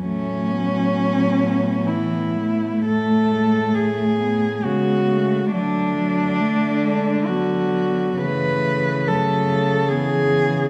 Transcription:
X:1
M:3/4
L:1/8
Q:1/4=68
K:A
V:1 name="Cello"
C4 E2 | A2 G2 F2 | D4 F2 | B2 A2 G2 |]
V:2 name="Cello"
A, B,4- B, | A, G, A, B, B, A, | A,4 B,2 | A,2 A,2 B,2 |]
V:3 name="Cello" clef=bass
F,4 E, A,- | A,4 G,2 | F, F, A, G, F,2 | E,2 F,2 E,2 |]
V:4 name="Cello" clef=bass
A,,6 | A,,4 C,2 | D,6 | C,6 |]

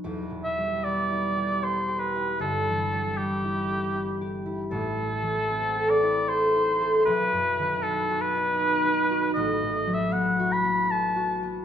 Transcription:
X:1
M:3/4
L:1/16
Q:1/4=78
K:Em
V:1 name="Oboe"
z2 e2 d4 c2 B2 | A4 G6 z2 | A6 d2 c4 | B4 A2 B6 |
^d3 e f2 b2 a3 z |]
V:2 name="Harp"
(3[E,,,E,,B,]2 B,,2 G,2 (3B,2 E2 G2 (3B2 G2 E2 | (3[G,,,G,,]2 E,2 G,2 (3B,2 E2 G2 (3E2 G2 E2 | (3[A,,,A,,]2 A,2 E,2 (3C2 A2 E2 (3A2 E2 A2 | (3B,,,2 F,,2 ^D,2 (3B,2 F2 ^D2 (3F2 D2 F2 |
(3A,,,2 A,,2 F,2 (3B,2 F2 B,2 (3B2 F2 B,2 |]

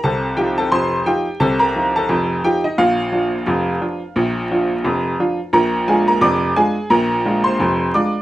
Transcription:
X:1
M:2/4
L:1/16
Q:"Swing 16ths" 1/4=87
K:Bb
V:1 name="Upright piano"
[Aa]2 [Gg] [Aa] [cc']2 [Gg]2 | [Aa] [Bb]2 [Aa]3 [Gg] [Ee] | [Ff]8- | [Ff]2 z6 |
[Bb]2 [_A_a] [Bb] [dd']2 [Aa]2 | [Bb]3 [cc']3 [dd']2 |]
V:2 name="Upright piano" clef=bass
[C,,C,]2 [F,EF]2 [F,,,F,,]2 [F,EF]2 | [C,,C,]2 [F,EF]2 [F,,,F,,]2 [F,EF]2 | [B,,,B,,]2 [F,DF]2 [F,,,F,,]2 [F,DF]2 | [B,,,B,,]2 [F,DF]2 [F,,,F,,]2 [F,DF]2 |
[B,,,B,,]2 [_A,DF]2 [F,,,F,,]2 [A,DF]2 | [B,,,B,,]2 [_A,DF]2 [F,,,F,,]2 [A,DF]2 |]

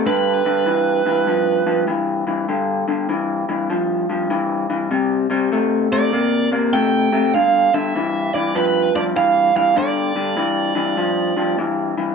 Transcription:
X:1
M:4/4
L:1/8
Q:"Swing" 1/4=99
K:Gmix
V:1 name="Overdriven electric guitar"
B6 z2 | z8 | z3 d2 z g2 | f e2 d B d f f |
d6 z2 |]
V:2 name="Clean electric guitar" clef=bass
[G,,D,] [G,,D,] [G,,E,] [G,,E,] [G,,F,] [G,,F,] [G,,E,] [G,,E,] | [G,,D,] [G,,D,] [G,,E,] [G,,E,] [G,,F,] [G,,F,] [G,,E,] [G,,E,] | [C,G,] [C,G,] [C,A,] [C,A,] [C,_B,] [C,B,] [C,A,] [C,A,] | [G,,D,] [G,,D,] [G,,E,] [G,,E,] [G,,F,] [G,,F,] [G,,E,] [G,,E,] |
[G,,D,] [G,,D,] [G,,E,] [G,,E,] [G,,F,] [G,,F,] [G,,E,] [G,,E,] |]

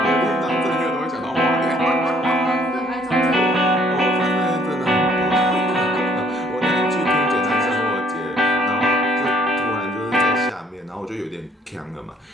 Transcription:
X:1
M:4/4
L:1/8
Q:1/4=137
K:Clyd
V:1 name="Clean electric guitar"
[E,B,C] [B,C] [E,B,C] [B,C]3 [E,B,C] [B,C] | [E,B,C] [B,C] [E,B,C] [B,C]3 [E,B,C] [F,B,DF] | [F,B,DF] [B,DF] [F,B,DF] [B,DF]3 [F,B,DF] [B,DF] | [F,B,DF] [B,DF] [F,B,DF] [B,DF]3 [F,B,DF] [B,DF] |
[B,DG] [DG] [B,DG] [DG]3 [B,DG] [DG] | [B,DG] [DG] [B,DG] [DG]3 [B,DG] [DG] |]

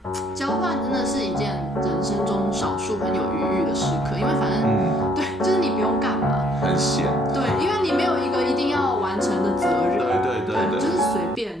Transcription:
X:1
M:3/4
L:1/8
Q:1/4=143
K:F#m
V:1 name="Grand piano"
F,,2 [A,CF]2 [A,CF]2 | C,,2 [A,CF]2 [A,CF]2 | F,,2 [A,CF]2 [A,CF]2 | C,,2 [A,CF]2 [A,CF]2 |
F,,2 [A,CF]2 [A,CF]2 | C,,2 [A,CF]2 [A,CF]2 | F,,2 [B,C^E]2 [B,CE]2 | F,,2 [B,C^E]2 [B,CE^e]2 |
[F,,f]2 [A,CFa]2 [A,CFg]2 |]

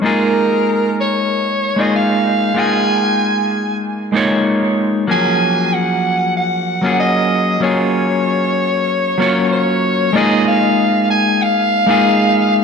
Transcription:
X:1
M:4/4
L:1/16
Q:1/4=95
K:A#phr
V:1 name="Soprano saxophone"
A6 c4- c d e4 | g8 z8 | g4 f4 f4 d4 | c12 c4 |
d2 e4 g2 e8 |]
V:2 name="Clean electric guitar"
[G,A,DEG]8- [G,A,DEG]3 [G,A,DEG]4- [G,A,DEG] | [G,A,DEG]8- [G,A,DEG]2 [G,A,DEc]6 | [E,F,A,CG]8- [E,F,A,CG]3 [F,A,CEG]4- [F,A,CEG] | [F,A,CEG]8- [F,A,CEG]2 [F,A,CEc]6 |
[G,A,DEG]8- [G,A,DEG]3 [G,A,DEG]4- [G,A,DEG] |]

